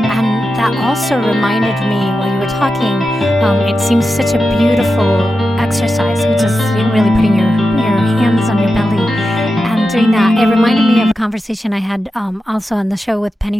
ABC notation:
X:1
M:4/4
L:1/16
Q:1/4=151
K:Aphr
V:1 name="Clean electric guitar"
[C,E]2 C2 G,2 B, C G,2 E2 B, C E2 | [C,E]2 C2 G,2 C2 G,2 E2 C2 E2 | [G,,D]2 B,2 G,2 B,2 D,2 D2 B,2 D2 | [G,,D]2 B,2 G,2 B,2 D,2 D2 B,2 D2 |
A,,2 C2 G,2 E2 E,2 C2 G,2 E2 | A,,2 C2 G,2 D E E,2 B, C G,2 D E | F,2 C2 A,2 F2 A,2 B, C A,2 F2 |]